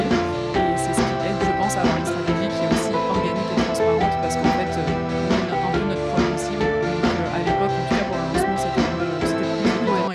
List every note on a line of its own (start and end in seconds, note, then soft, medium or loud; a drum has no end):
0.00 0.54 D3 medium
0.00 0.10 A3 medium
0.00 0.58 A3 medium
0.00 0.11 D4 medium
0.00 0.31 D4 medium
0.00 0.51 D4 medium
0.00 0.11 F4 medium
0.00 0.51 F4 medium
0.00 0.51 A4 medium
0.00 0.53 A4 medium
0.00 0.53 D5 medium
0.00 0.53 F5 medium
0.00 0.53 D6 medium
0.10 0.29 F2 medium
0.10 0.54 D3 medium
0.10 0.54 A3 medium
0.10 0.55 D4 medium
0.10 0.58 F4 medium
0.10 0.55 F4 medium
0.10 0.57 F4 medium
0.10 kick loud
0.10 snare loud
0.10 hi-hat pedal medium
0.10 ride medium
0.32 0.50 B1 loud
0.32 0.58 D4 medium
0.32 open hi-hat medium
0.54 0.72 C2 loud
0.54 0.86 C3 medium
0.54 2.27 C3 medium
0.54 0.87 E3 medium
0.54 0.87 G3 medium
0.54 3.97 C4 medium
0.54 2.24 C4 medium
0.54 0.86 C4 medium
0.54 2.24 E4 medium
0.54 0.85 E4 medium
0.54 2.24 G4 medium
0.54 1.37 G4 loud
0.54 5.70 E5 medium
0.54 2.26 G5 medium
0.54 2.26 E6 medium
0.54 kick loud
0.54 hi-hat pedal medium
0.54 ride medium
0.75 0.93 C2 loud
0.75 1.19 C4 medium
0.75 open hi-hat medium
0.86 1.17 G3 soft
0.86 1.18 C4 soft
0.86 1.19 E4 medium
0.97 1.15 C2 loud
0.97 1.40 G3 medium
0.97 kick loud
0.97 snare loud
0.97 hi-hat pedal medium
0.97 ride medium
1.18 1.37 C2 medium
1.18 1.61 E3 medium
1.18 1.61 G3 medium
1.18 1.63 C4 medium
1.18 1.62 C4 medium
1.18 1.63 E4 medium
1.18 open hi-hat medium
1.40 1.58 C2 medium
1.40 2.32 G3 medium
1.40 2.08 G4 loud
1.40 kick loud
1.40 hi-hat pedal medium
1.40 ride soft
1.61 1.80 C2 loud
1.61 1.81 E3 medium
1.61 1.82 G3 medium
1.61 1.83 C4 medium
1.61 2.05 C4 medium
1.61 1.83 E4 medium
1.61 open hi-hat medium
1.83 2.02 E2 medium
1.83 2.26 E3 medium
1.83 2.27 G3 medium
1.83 2.26 C4 medium
1.83 2.27 E4 medium
1.83 3.57 E4 medium
1.83 kick loud
1.83 snare loud
1.83 hi-hat pedal medium
1.83 ride medium
2.05 2.23 G1 medium
2.05 2.32 C4 medium
2.05 2.28 F4 medium
2.05 open hi-hat medium
2.26 2.45 A1 loud
2.26 2.59 A2 medium
2.26 4.00 A2 medium
2.26 2.59 E3 medium
2.26 2.60 A3 medium
2.26 2.59 C4 medium
2.26 3.97 C4 medium
2.26 2.58 E4 medium
2.26 3.97 E4 medium
2.26 2.95 E4 loud
2.26 3.98 A4 medium
2.26 3.99 A5 medium
2.26 5.70 E6 medium
2.26 kick loud
2.26 hi-hat pedal medium
2.26 ride medium
2.49 2.66 A1 medium
2.49 2.92 C4 medium
2.49 open hi-hat medium
2.59 2.92 A3 soft
2.59 2.92 C4 medium
2.59 2.92 E4 medium
2.71 2.88 A1 loud
2.71 3.14 A3 medium
2.71 kick loud
2.71 snare loud
2.71 hi-hat pedal medium
2.71 ride medium
2.92 3.10 A1 loud
2.92 3.34 E3 medium
2.92 3.35 A3 medium
2.92 3.35 C4 medium
2.92 3.37 E4 medium
2.92 3.76 B4 loud
2.92 open hi-hat medium
3.14 3.32 A1 loud
3.14 4.05 A3 medium
3.14 kick loud
3.14 hi-hat pedal medium
3.14 ride medium
3.35 3.58 A1 medium
3.35 3.55 E3 medium
3.35 3.56 A3 medium
3.35 3.78 C4 medium
3.35 3.56 C4 medium
3.35 3.57 E4 medium
3.35 open hi-hat medium
3.56 3.75 C2 medium
3.56 3.98 E3 medium
3.56 4.00 A3 medium
3.56 4.00 C4 medium
3.56 4.05 E4 medium
3.56 4.00 E4 medium
3.56 kick loud
3.56 snare loud
3.56 hi-hat pedal medium
3.56 ride medium
3.79 3.97 F1 loud
3.79 4.05 C4 medium
3.79 4.00 A4 loud
3.79 open hi-hat medium
4.00 4.18 E1 loud
4.00 5.74 E2 medium
4.00 4.33 E3 medium
4.00 4.33 G3 medium
4.00 5.71 B3 medium
4.00 4.31 B3 loud
4.00 5.71 E4 medium
4.00 4.30 E4 medium
4.00 4.43 G4 loud
4.00 5.71 G4 medium
4.00 5.72 B4 medium
4.00 5.72 G5 medium
4.00 kick loud
4.00 hi-hat pedal medium
4.00 ride medium
4.22 4.40 E1 medium
4.22 4.65 B3 medium
4.22 open hi-hat medium
4.32 4.64 G3 soft
4.32 4.64 B3 soft
4.32 4.65 E4 medium
4.44 4.62 E1 loud
4.44 4.87 G3 medium
4.44 5.27 G4 medium
4.44 kick loud
4.44 snare loud
4.44 hi-hat pedal medium
4.44 ride medium
4.64 4.83 E1 loud
4.64 5.07 E3 medium
4.64 5.07 G3 medium
4.64 5.08 B3 medium
4.64 5.08 E4 medium
4.64 open hi-hat medium
4.87 5.05 E1 medium
4.87 5.79 G3 medium
4.87 kick loud
4.87 hi-hat pedal medium
4.87 ride soft
5.08 5.27 E1 medium
5.08 5.29 E3 medium
5.08 5.29 G3 medium
5.08 5.30 B3 medium
5.08 5.51 B3 medium
5.08 5.31 E4 medium
5.08 open hi-hat medium
5.30 5.49 G1 medium
5.30 5.73 E3 medium
5.30 5.74 G3 medium
5.30 5.74 B3 medium
5.30 5.78 E4 medium
5.30 5.74 E4 medium
5.30 kick loud
5.30 snare loud
5.30 hi-hat pedal medium
5.30 ride medium
5.52 5.70 C2 loud
5.52 5.78 B3 medium
5.52 5.72 G4 medium
5.52 open hi-hat medium
5.73 5.92 D2 loud
5.73 6.06 D3 medium
5.73 7.47 D3 medium
5.73 6.06 A3 medium
5.73 6.06 D4 medium
5.73 7.44 D4 medium
5.73 6.15 F4 medium
5.73 7.44 F4 medium
5.73 6.05 F4 medium
5.73 7.46 A4 medium
5.73 7.44 A4 medium
5.73 7.46 D5 medium
5.73 7.46 F5 medium
5.73 7.46 D6 medium
5.73 kick loud
5.73 hi-hat pedal medium
5.73 ride medium
5.95 6.13 D2 medium
5.95 6.37 D4 medium
5.95 open hi-hat medium
6.06 6.38 A3 soft
6.06 6.39 D4 soft
6.06 6.39 F4 medium
6.17 6.35 D2 loud
6.17 6.59 A3 medium
6.17 6.62 F4 medium
6.17 kick loud
6.17 snare loud
6.17 hi-hat pedal medium
6.17 ride medium
6.38 6.57 D2 medium
6.38 6.81 D3 medium
6.38 6.82 A3 medium
6.38 6.81 D4 medium
6.38 6.83 D4 medium
6.38 6.83 F4 medium
6.38 open hi-hat medium
6.60 6.78 D2 medium
6.60 7.52 A3 medium
6.60 6.83 A4 loud
6.60 kick loud
6.60 hi-hat pedal medium
6.60 ride medium
6.82 7.00 D2 medium
6.82 7.03 D3 medium
6.82 7.03 A3 medium
6.82 7.25 D4 medium
6.82 7.04 D4 medium
6.82 7.02 F4 medium
6.82 7.04 F4 medium
6.82 open hi-hat medium
7.03 7.22 F2 medium
7.03 7.47 D3 medium
7.03 7.47 A3 medium
7.03 7.48 D4 medium
7.03 7.48 F4 medium
7.03 7.52 F4 medium
7.03 7.48 F4 medium
7.03 kick loud
7.03 snare loud
7.03 hi-hat pedal medium
7.03 ride medium
7.25 7.43 B1 loud
7.25 7.52 D4 medium
7.25 open hi-hat medium
7.47 7.65 C2 medium
7.47 7.80 C3 medium
7.47 9.21 C3 medium
7.47 7.80 E3 medium
7.47 7.80 G3 medium
7.47 10.08 C4 medium
7.47 9.18 C4 medium
7.47 7.80 C4 medium
7.47 9.18 E4 medium
7.47 7.78 E4 medium
7.47 8.33 G4 medium
7.47 9.18 G4 medium
7.47 10.08 E5 medium
7.47 9.19 G5 medium
7.47 10.08 E6 medium
7.47 kick loud
7.47 hi-hat pedal medium
7.47 ride medium
7.68 7.86 C2 loud
7.68 8.13 C4 medium
7.68 open hi-hat medium
7.80 8.11 G3 soft
7.80 8.12 C4 medium
7.80 8.12 E4 medium
7.90 8.09 C2 loud
7.90 8.33 G3 medium
7.90 kick loud
7.90 snare loud
7.90 hi-hat pedal medium
7.90 ride medium
8.12 8.30 C2 medium
8.12 8.55 E3 medium
8.12 8.55 G3 medium
8.12 8.55 C4 medium
8.12 8.56 C4 medium
8.12 8.57 E4 medium
8.12 open hi-hat medium
8.34 8.52 C2 loud
8.34 9.25 G3 medium
8.34 8.81 G4 medium
8.34 kick loud
8.34 hi-hat pedal medium
8.34 ride soft
8.55 8.74 C2 loud
8.55 8.76 E3 medium
8.55 8.77 G3 medium
8.55 8.98 C4 medium
8.55 8.77 C4 medium
8.55 8.78 E4 medium
8.55 open hi-hat medium
8.77 8.96 E2 medium
8.77 9.21 E3 medium
8.77 9.21 G3 medium
8.77 9.21 C4 medium
8.77 10.08 E4 medium
8.77 9.22 E4 medium
8.77 8.96 F4 medium
8.77 kick loud
8.77 snare loud
8.77 hi-hat pedal medium
8.77 ride medium
8.99 9.17 G1 loud
8.99 9.26 C4 medium
8.99 9.20 F4 medium
8.99 open hi-hat medium
9.21 9.39 A1 loud
9.21 9.54 A2 medium
9.21 10.08 A2 medium
9.21 9.54 E3 medium
9.21 9.54 A3 medium
9.21 10.08 C4 medium
9.21 9.53 C4 loud
9.21 10.08 E4 medium
9.21 9.83 E4 loud
9.21 9.52 E4 medium
9.21 10.08 A4 medium
9.21 10.08 A5 medium
9.21 kick loud
9.21 hi-hat pedal medium
9.21 ride medium
9.43 9.61 A1 medium
9.43 9.85 C4 medium
9.43 open hi-hat medium
9.53 9.86 A3 soft
9.53 9.87 C4 soft
9.53 9.86 E4 medium
9.64 9.83 A1 loud
9.64 10.07 A3 medium
9.64 kick loud
9.64 snare loud
9.64 hi-hat pedal medium
9.64 ride medium
9.86 10.04 A1 medium
9.86 10.08 E3 medium
9.86 10.08 A3 medium
9.86 10.08 C4 medium
9.86 10.08 E4 medium
9.86 10.08 B4 loud
9.86 open hi-hat medium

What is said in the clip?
Ouais. Et c'est ce qui aide, je pense, à avoir une stratégie qui est aussi organique et transparente parce qu'en fait, euh, on est un peu notre propre cible. Donc, euh, à l'époque, en tout cas pour le lancement, c'était un peu, c'était plus évident ouais.